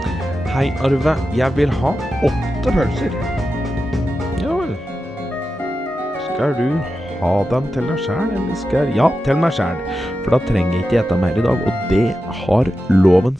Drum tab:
HH |xxx-x-x-xxx-xxxx|xxxxxxx-x-x-xxx-|----------------|----------------|
SD |rr-r-r-rr-r-r-r-|rr-r-r-rr-r-r-r-|----------------|----------------|
BD |o--oo--oo--oo--o|o--oo--oo--oo--o|----------------|----------------|

HH |----------------|----------------|
SD |----------------|----------------|
BD |----------------|----------------|